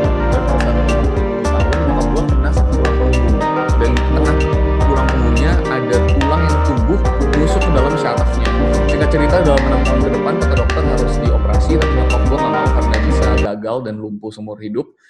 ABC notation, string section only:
X:1
M:4/4
L:1/8
Q:"Swing 16ths" 1/4=107
K:Cm
V:1 name="String section"
[B,Fcd]8 | [C,G,Ed]8- | [C,G,Ed]8 | [B,Fcd]8- |
[B,Fcd]8 | [C,G,Ed]8 |]